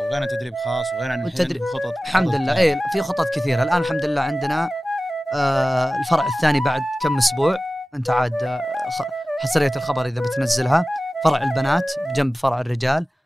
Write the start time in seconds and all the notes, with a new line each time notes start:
Already playing: D5
0.24 C#5
0.52 E5
1.59 B4
1.75 C#5
1.87 D5
1.96 G#5
2.02 F#5
2.14 E5
2.28 G#5
2.40 F#5
2.54 E5
2.66 F#5
2.80 G#5
2.95 E5
3.09 D5
3.18 C#5
3.36 D5
3.48 E5
3.73 B4
3.90 C#5
4.03 D5
4.19 F#5
4.30 E5
4.43 G#5
4.56 F#5
4.71 E5
4.84 G#5
4.98 F#5
5.10 E5
5.26 E5
5.37 F#5
5.54 D5
5.64 F#5
5.91 G#5
6.06 F#5
6.19 B5
6.33 G#5
6.43 A5
6.60 B5
6.71 A5
7.01 B5
7.15 G#5
7.27 F#5
7.41 E5
7.53 F#5
8.06 B4
8.32 D5
8.46 F#5
8.56 E5
8.74 G#5
8.84 F#5
9.01 E5
9.10 E5
9.25 D5
9.38 E5
9.51 F#5
9.64 E5
10.16 B4
10.32 C#5
10.46 D5
10.60 F#5
10.70 E5
10.87 G#5
10.98 F#5
11.14 E5
11.25 F#5
11.40 G#5
11.51 E5
11.67 D5
11.78 C#5
11.93 D5
12.05 E5